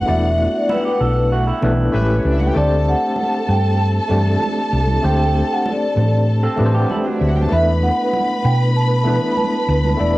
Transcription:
0.00 1.95 G3 soft
0.00 0.05 A3 medium
0.00 0.06 B3 medium
0.00 0.07 D4 medium
0.00 0.08 E4 medium
0.00 1.58 F#4 medium
0.00 1.64 B4 medium
0.00 0.11 F#5 medium
0.00 1.58 F#5 loud
0.05 0.45 E1 medium
0.05 0.82 A3 medium
0.05 0.82 B3 medium
0.05 0.83 D4 medium
0.05 0.83 E4 medium
0.05 0.83 D5 medium
0.10 0.57 E5 medium
0.38 muted conga soft
0.57 0.71 D5 medium
0.69 0.85 G3 soft
0.69 0.84 E4 medium
0.69 1.29 B4 medium
0.69 high conga medium
0.85 1.00 B3 soft
0.85 1.00 G4 medium
1.01 1.50 B1 medium
1.01 1.30 A4 medium
1.32 1.47 A3 medium
1.32 1.46 F#4 medium
1.47 1.91 G3 medium
1.47 1.91 E4 medium
1.61 1.88 B1 medium
1.61 1.91 A3 medium
1.61 1.93 B3 medium
1.61 1.94 D4 medium
1.61 1.92 E4 medium
1.61 1.94 B4 medium
1.61 muted conga soft
1.61 low conga medium
1.92 2.19 A1 medium
1.92 2.42 A3 medium
1.92 2.42 C#4 medium
1.92 2.43 E4 medium
1.92 2.08 E4 medium
1.92 2.43 G4 medium
1.92 2.44 B4 loud
1.92 2.08 E5 medium
1.92 high conga medium
2.01 2.09 A3 medium
2.01 2.09 A4 soft
2.09 2.17 B3 medium
2.09 2.17 B4 medium
2.16 2.24 C#4 medium
2.16 2.24 C#5 medium
2.25 2.50 C#2 medium
2.25 2.32 D4 medium
2.25 2.32 D5 medium
2.31 2.39 E4 medium
2.31 2.39 E5 medium
2.40 2.47 F#4 medium
2.40 2.47 F#5 medium
2.40 high conga medium
2.47 2.55 G4 medium
2.47 2.55 G5 loud
2.54 2.93 D2 loud
2.54 3.30 A3 medium
2.54 3.31 C4 medium
2.54 3.31 D4 medium
2.54 3.31 G4 medium
2.54 6.95 A4 medium
2.54 3.32 C5 medium
2.54 2.88 D5 medium
2.54 6.95 A5 loud
2.54 muted conga soft
2.85 3.45 F#5 medium
2.85 muted conga soft
3.16 high conga medium
3.49 3.98 G2 medium
3.49 3.78 G5 medium
3.81 4.41 A5 medium
4.08 4.35 G2 medium
4.08 4.66 A3 medium
4.08 4.66 C4 medium
4.08 4.66 D4 medium
4.08 4.67 G4 medium
4.08 4.67 D5 medium
4.08 muted conga soft
4.08 low conga medium
4.40 5.00 A5 loud
4.40 high conga medium
4.73 4.98 C2 medium
4.87 high conga medium
5.02 5.41 D2 medium
5.02 5.78 A3 medium
5.02 5.78 C4 medium
5.02 5.79 D4 medium
5.02 5.79 G4 medium
5.02 5.79 C5 medium
5.02 5.52 G5 loud
5.02 muted conga soft
5.34 muted conga soft
5.53 5.66 F#5 medium
5.66 high conga medium
5.70 6.26 D5 medium
5.96 6.47 A2 medium
5.96 low conga medium
6.43 6.72 C4 medium
6.43 6.72 A4 medium
6.56 6.84 A2 medium
6.56 7.14 A3 medium
6.56 7.14 C4 medium
6.56 7.15 D4 medium
6.56 7.15 G4 medium
6.56 6.65 B4 medium
6.56 muted conga soft
6.56 low conga medium
6.66 7.19 C5 medium
6.74 6.89 B3 soft
6.74 6.89 G4 medium
6.90 7.05 G3 medium
6.90 7.04 E4 medium
6.90 high conga medium
7.04 7.50 F#3 soft
7.04 7.12 C4 soft
7.04 7.50 D4 soft
7.04 7.12 C5 medium
7.13 7.20 D4 medium
7.13 7.20 D5 medium
7.19 7.46 D2 medium
7.19 7.28 E4 medium
7.19 7.28 E5 medium
7.28 7.36 F#4 medium
7.28 7.36 F#5 medium
7.35 7.44 G4 medium
7.35 7.44 G5 medium
7.35 high conga medium
7.43 7.51 A4 medium
7.43 7.51 A5 medium
7.49 7.89 E2 medium
7.49 8.26 A3 medium
7.49 8.26 B3 medium
7.49 8.26 D4 medium
7.49 8.27 E4 medium
7.49 10.18 B4 medium
7.49 8.27 B4 medium
7.49 7.66 E5 medium
7.49 10.18 B5 medium
7.49 muted conga soft
7.82 8.46 F#5 medium
7.82 muted conga soft
8.13 high conga medium
8.45 9.18 B2 medium
8.45 8.59 G5 loud
8.77 9.27 A5 medium
9.04 9.61 A3 medium
9.04 9.62 B3 medium
9.04 9.63 D4 medium
9.04 9.63 E4 medium
9.04 9.63 B4 medium
9.04 muted conga soft
9.04 low conga medium
9.31 9.37 B5 medium
9.37 9.95 A5 loud
9.37 high conga medium
9.68 9.93 D2 medium
9.84 high conga medium
9.97 10.18 E1 medium
9.97 10.18 A3 medium
9.97 10.18 B3 medium
9.97 10.18 D4 medium
9.97 10.18 E4 medium
9.97 10.18 A4 medium
9.97 10.18 D5 medium
9.97 muted conga soft

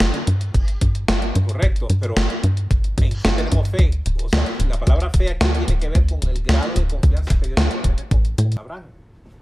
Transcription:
0.00 0.12 G1 medium
0.00 snare loud
0.00 closed hi-hat medium
0.14 closed hi-hat soft
0.27 0.51 G2 medium
0.27 closed hi-hat medium
0.41 closed hi-hat soft
0.54 0.78 G1 medium
0.54 kick loud
0.54 closed hi-hat medium
0.68 closed hi-hat soft
0.81 1.05 G2 medium
0.81 kick medium
0.81 closed hi-hat medium
0.95 closed hi-hat soft
1.08 1.32 G1 medium
1.08 snare loud
1.08 closed hi-hat medium
1.22 closed hi-hat soft
1.35 1.59 G2 medium
1.35 closed hi-hat medium
1.49 closed hi-hat soft
1.62 1.86 G1 loud
1.62 kick loud
1.62 closed hi-hat medium
1.76 closed hi-hat soft
1.90 2.13 G2 medium
1.90 closed hi-hat medium
2.03 closed hi-hat soft
2.17 2.28 G1 medium
2.17 snare loud
2.17 closed hi-hat medium
2.30 closed hi-hat soft
2.44 2.67 G2 loud
2.44 closed hi-hat medium
2.57 closed hi-hat soft
2.71 2.94 G1 medium
2.71 kick loud
2.71 closed hi-hat medium
2.84 closed hi-hat soft
2.98 3.21 G2 medium
2.98 kick loud
2.98 closed hi-hat loud
3.11 closed hi-hat soft
3.25 3.48 G1 medium
3.25 snare loud
3.25 closed hi-hat medium
3.38 closed hi-hat soft
3.52 3.75 G2 medium
3.52 kick medium
3.52 closed hi-hat medium
3.65 closed hi-hat soft
3.79 4.02 D2 loud
3.79 kick loud
3.79 closed hi-hat medium
3.92 closed hi-hat soft
4.06 4.29 D1 medium
4.06 closed hi-hat medium
4.19 closed hi-hat soft
4.33 4.45 D2 medium
4.33 snare loud
4.33 closed hi-hat medium
4.46 closed hi-hat soft
4.60 4.83 D1 medium
4.60 closed hi-hat medium
4.73 closed hi-hat soft
4.87 5.11 D2 medium
4.87 kick loud
4.87 closed hi-hat medium
5.00 closed hi-hat soft
5.14 5.38 D1 medium
5.14 kick loud
5.14 closed hi-hat loud
5.27 closed hi-hat soft
5.41 5.65 D2 medium
5.41 snare loud
5.41 closed hi-hat medium
5.55 closed hi-hat soft
5.68 5.92 D1 medium
5.68 closed hi-hat medium
5.82 closed hi-hat soft
5.95 6.19 D2 loud
5.95 kick loud
5.95 closed hi-hat medium
6.08 closed hi-hat soft
6.22 6.46 D1 medium
6.22 closed hi-hat medium
6.36 closed hi-hat soft
6.49 6.61 D2 medium
6.49 snare loud
6.49 closed hi-hat medium
6.63 closed hi-hat soft
6.76 7.00 D1 medium
6.76 closed hi-hat medium
6.90 closed hi-hat soft
7.03 7.27 D2 medium
7.03 kick loud
7.03 closed hi-hat medium
7.17 closed hi-hat soft
7.30 7.54 D1 medium
7.30 kick loud
7.30 closed hi-hat medium
7.44 closed hi-hat soft
7.57 7.69 D2 medium
7.57 snare loud
7.57 closed hi-hat medium
7.71 closed hi-hat soft
7.84 7.96 D1 medium
7.84 kick medium
7.84 closed hi-hat medium
7.98 closed hi-hat soft
8.11 8.35 A1 loud
8.11 kick loud
8.11 closed hi-hat medium
8.25 closed hi-hat soft
8.38 8.57 A2 medium
8.38 closed hi-hat medium
8.52 closed hi-hat soft

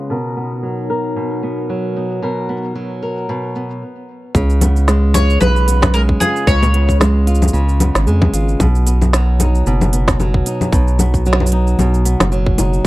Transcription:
0.00 0.16 C#3 medium
0.00 0.16 G#3 medium
0.00 0.36 B3 soft
0.00 0.16 F4 medium
0.00 0.10 G#4 medium
0.10 1.15 B2 medium
0.10 3.78 B2 medium
0.10 3.79 B3 medium
0.10 3.79 D#4 medium
0.10 3.78 A#4 medium
0.10 0.89 A#4 medium
0.37 1.43 B3 medium
0.37 cabasa medium
0.52 cabasa soft
0.63 1.68 F#3 medium
0.90 2.22 A#4 medium
0.90 cabasa medium
1.05 cabasa soft
1.16 2.21 B2 medium
1.16 cabasa soft
1.43 2.49 B3 medium
1.43 cabasa medium
1.58 cabasa soft
1.70 2.74 F#3 medium
1.96 3.82 D#4 medium
1.96 cabasa medium
2.11 cabasa soft
2.22 3.28 B2 medium
2.22 3.01 A#4 medium
2.49 3.55 B3 medium
2.57 cabasa medium
2.64 cabasa soft
2.75 3.82 F#3 medium
2.75 cabasa soft
3.03 3.82 A#4 medium
3.03 cabasa medium
3.17 cabasa soft
3.29 3.82 B2 medium
3.55 4.32 B3 soft
3.55 cabasa medium
3.70 cabasa soft
4.35 5.38 C#2 loud
4.35 5.40 C#3 medium
4.35 kick loud
4.35 cabasa soft
4.50 cabasa soft
4.61 5.67 B3 medium
4.61 closed hi-hat medium
4.61 low conga medium
4.61 cabasa medium
4.76 cabasa soft
4.88 5.93 G#3 medium
4.88 snare medium
4.88 cabasa soft
5.14 6.20 F4 medium
5.14 5.40 C#5 loud
5.14 closed hi-hat medium
5.14 low conga medium
5.14 cabasa medium
5.30 cabasa soft
5.41 6.18 B1 loud
5.41 6.46 C#3 medium
5.41 5.93 B4 loud
5.41 low conga medium
5.41 cabasa soft
5.56 cabasa soft
5.68 6.73 B3 medium
5.68 closed hi-hat medium
5.68 cabasa medium
5.82 kick loud
5.82 snare medium
5.82 low conga medium
5.82 cabasa soft
5.94 6.99 G#3 medium
5.94 6.01 A#4 loud
5.94 cabasa soft
6.09 kick loud
6.20 7.26 F4 medium
6.20 6.48 G#4 medium
6.20 closed hi-hat loud
6.20 low conga medium
6.20 cabasa medium
6.36 cabasa soft
6.47 7.50 C#2 loud
6.47 7.52 C#3 medium
6.47 6.97 C#5 loud
6.47 kick loud
6.47 cabasa soft
6.63 low conga medium
6.63 cabasa soft
6.74 7.80 B3 medium
6.74 closed hi-hat medium
6.89 kick medium
6.89 cabasa soft
7.00 8.06 G#3 medium
7.00 snare medium
7.00 low conga medium
7.00 cabasa soft
7.27 8.33 F4 medium
7.27 closed hi-hat medium
7.27 cabasa soft
7.35 cabasa soft
7.42 low conga medium
7.42 cabasa medium
7.48 cabasa medium
7.53 7.91 C#2 medium
7.53 8.66 C#3 medium
7.69 cabasa soft
7.80 8.87 B3 medium
7.80 closed hi-hat medium
7.80 low conga medium
7.80 cabasa medium
7.95 8.08 G#1 loud
7.95 snare medium
7.95 cabasa soft
8.07 8.29 F2 medium
8.07 8.66 G#3 medium
8.07 cabasa soft
8.22 kick loud
8.22 low conga medium
8.33 8.56 G#1 loud
8.33 8.66 F4 medium
8.33 closed hi-hat medium
8.33 cabasa medium
8.49 cabasa soft
8.60 9.63 B1 loud
8.60 9.66 B2 medium
8.60 kick loud
8.60 low conga medium
8.60 cabasa soft
8.75 cabasa soft
8.87 9.93 B3 medium
8.87 closed hi-hat medium
8.87 cabasa medium
9.02 low conga medium
9.02 cabasa soft
9.13 10.19 F#3 medium
9.13 snare medium
9.13 cabasa soft
9.40 10.45 D#4 medium
9.40 closed hi-hat medium
9.40 low conga medium
9.40 cabasa medium
9.55 cabasa soft
9.66 10.43 F#1 loud
9.66 10.72 B2 medium
9.66 cabasa soft
9.81 low conga medium
9.81 cabasa soft
9.93 10.99 B3 medium
9.93 closed hi-hat medium
9.93 cabasa medium
10.08 kick loud
10.08 snare medium
10.08 cabasa soft
10.20 11.25 F#3 medium
10.20 low conga medium
10.20 cabasa soft
10.34 kick loud
10.46 11.51 D#4 medium
10.46 closed hi-hat medium
10.46 cabasa medium
10.61 low conga medium
10.61 cabasa soft
10.72 11.75 B1 loud
10.72 11.78 B2 medium
10.72 kick loud
10.72 cabasa soft
10.88 cabasa soft
10.99 12.05 B3 medium
10.99 low conga medium
10.99 cabasa medium
11.14 kick medium
11.14 cabasa soft
11.26 12.30 F#3 medium
11.26 cabasa soft
11.33 snare medium
11.40 low conga medium
11.46 cabasa medium
11.52 12.57 D#4 medium
11.52 closed hi-hat medium
11.67 cabasa soft
11.79 12.16 B1 medium
11.79 12.86 B2 medium
11.79 low conga medium
11.79 cabasa soft
11.94 cabasa soft
12.05 12.86 B3 medium
12.05 closed hi-hat medium
12.05 cabasa medium
12.20 12.58 F#1 loud
12.20 snare medium
12.20 low conga medium
12.20 cabasa soft
12.32 12.86 F#3 medium
12.32 cabasa soft
12.46 kick loud
12.58 12.81 F#1 medium
12.58 12.86 D#4 medium
12.58 closed hi-hat medium
12.58 low conga medium
12.58 cabasa medium
12.73 cabasa soft

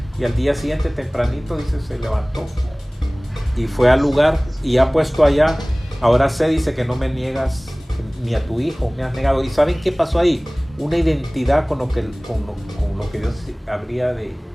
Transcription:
0.12 0.35 G1 loud
0.12 closed hi-hat soft
0.25 cross-stick medium
0.25 closed hi-hat soft
0.35 0.57 A1 medium
0.35 kick medium
0.35 closed hi-hat soft
0.56 0.66 E2 medium
0.56 cross-stick medium
0.56 closed hi-hat soft
0.68 0.86 F#1 medium
0.68 closed hi-hat soft
0.79 kick medium
0.79 cross-stick medium
0.79 closed hi-hat soft
1.01 closed hi-hat soft
1.13 closed hi-hat soft
1.23 1.47 A2 medium
1.23 kick medium
1.23 cross-stick medium
1.23 closed hi-hat soft
1.45 1.63 A1 medium
1.45 closed hi-hat soft
1.58 cross-stick medium
1.58 closed hi-hat soft
1.68 1.86 A1 medium
1.68 kick medium
1.68 closed hi-hat soft
1.89 2.13 A1 medium
1.89 closed hi-hat soft
2.02 cross-stick medium
2.02 closed hi-hat soft
2.12 2.35 G1 loud
2.12 kick medium
2.12 closed hi-hat soft
2.34 2.44 D2 medium
2.34 cross-stick medium
2.34 closed hi-hat soft
2.45 2.64 E1 medium
2.45 closed hi-hat soft
2.57 kick medium
2.57 cross-stick medium
2.57 closed hi-hat soft
2.79 closed hi-hat soft
2.91 closed hi-hat soft
3.02 3.25 G2 medium
3.02 kick medium
3.02 cross-stick medium
3.02 closed hi-hat soft
3.23 3.41 G1 medium
3.23 closed hi-hat soft
3.36 cross-stick medium
3.36 closed hi-hat medium
3.46 3.64 G1 medium
3.46 kick medium
3.46 closed hi-hat medium
3.68 3.92 G2 medium
3.68 closed hi-hat soft
3.80 cross-stick medium
3.80 closed hi-hat medium
3.90 4.14 C2 medium
3.90 kick medium
3.90 closed hi-hat soft
4.12 4.22 G2 medium
4.12 cross-stick medium
4.12 closed hi-hat medium
4.24 4.42 A1 medium
4.24 closed hi-hat soft
4.34 kick medium
4.34 cross-stick medium
4.34 closed hi-hat soft
4.57 closed hi-hat soft
4.69 closed hi-hat soft
4.79 5.03 C3 medium
4.79 kick medium
4.79 cross-stick medium
4.79 closed hi-hat soft
5.01 5.19 C2 medium
5.01 closed hi-hat soft
5.14 cross-stick medium
5.14 closed hi-hat medium
5.24 5.43 A1 medium
5.24 kick medium
5.24 snare soft
5.45 5.65 G1 medium
5.45 snare medium
5.58 snare medium
5.68 5.96 G1 medium
5.68 kick medium
5.68 crash medium
5.91 cross-stick medium
5.91 closed hi-hat soft
6.02 6.20 D2 medium
6.02 closed hi-hat soft
6.12 kick medium
6.12 cross-stick medium
6.12 closed hi-hat soft
6.24 6.42 A1 medium
6.35 closed hi-hat soft
6.47 closed hi-hat soft
6.56 6.66 D2 medium
6.56 kick medium
6.56 cross-stick medium
6.56 closed hi-hat soft
6.79 6.97 D2 medium
6.79 closed hi-hat soft
6.91 cross-stick medium
6.91 closed hi-hat soft
7.01 kick medium
7.01 closed hi-hat soft
7.12 7.21 D2 medium
7.23 closed hi-hat soft
7.34 7.43 E2 medium
7.34 cross-stick medium
7.34 closed hi-hat soft
7.45 7.63 A1 loud
7.45 kick medium
7.45 closed hi-hat soft
7.67 7.77 F#1 medium
7.67 cross-stick medium
7.67 closed hi-hat soft
7.80 closed hi-hat medium
7.89 8.18 A1 medium
7.89 kick medium
7.89 cross-stick medium
7.89 closed hi-hat soft
8.12 closed hi-hat soft
8.24 8.32 A2 medium
8.24 closed hi-hat soft
8.35 kick medium
8.35 cross-stick medium
8.35 closed hi-hat soft
8.45 8.64 E2 medium
8.57 closed hi-hat soft
8.69 cross-stick medium
8.69 closed hi-hat soft
8.79 8.89 E2 medium
8.79 kick medium
8.79 closed hi-hat soft
9.01 9.19 A1 loud
9.01 closed hi-hat soft
9.14 cross-stick medium
9.14 closed hi-hat soft
9.24 9.51 G1 medium
9.24 kick medium
9.24 closed hi-hat soft
9.46 cross-stick medium
9.46 closed hi-hat soft
9.57 9.75 D2 loud
9.57 closed hi-hat soft
9.68 kick medium
9.68 cross-stick medium
9.68 closed hi-hat soft
9.80 9.98 A1 medium
9.91 closed hi-hat soft
10.03 closed hi-hat soft
10.12 10.22 D2 medium
10.12 kick medium
10.12 cross-stick medium
10.12 closed hi-hat soft
10.34 10.52 D2 medium
10.34 closed hi-hat medium
10.46 cross-stick medium
10.46 closed hi-hat soft
10.56 kick medium
10.56 closed hi-hat soft
10.68 10.77 D2 medium
10.79 closed hi-hat soft
10.91 10.99 B1 medium
10.91 cross-stick medium
10.91 closed hi-hat soft
11.01 11.19 C2 loud
11.01 kick medium
11.01 closed hi-hat soft
11.22 11.32 A1 medium
11.22 cross-stick medium
11.22 closed hi-hat soft
11.36 closed hi-hat soft
11.45 11.73 C2 medium
11.45 kick medium
11.45 cross-stick medium
11.45 closed hi-hat soft
11.68 closed hi-hat soft
11.79 11.88 C3 medium
11.79 closed hi-hat soft
11.90 kick medium
11.90 cross-stick medium
11.90 closed hi-hat soft
12.01 12.19 G2 medium
12.12 closed hi-hat soft
12.24 cross-stick medium
12.24 closed hi-hat medium
12.34 12.44 G2 medium
12.34 kick medium
12.34 closed hi-hat soft
12.56 12.74 G2 medium
12.56 closed hi-hat soft
12.69 cross-stick medium
12.69 closed hi-hat soft
12.79 13.06 G1 medium
12.79 kick medium
12.79 closed hi-hat soft
13.01 cross-stick medium
13.01 closed hi-hat soft
13.13 13.31 D2 loud
13.13 closed hi-hat soft
13.23 kick medium
13.23 cross-stick medium
13.23 closed hi-hat soft
13.36 13.53 A1 medium
13.46 closed hi-hat soft

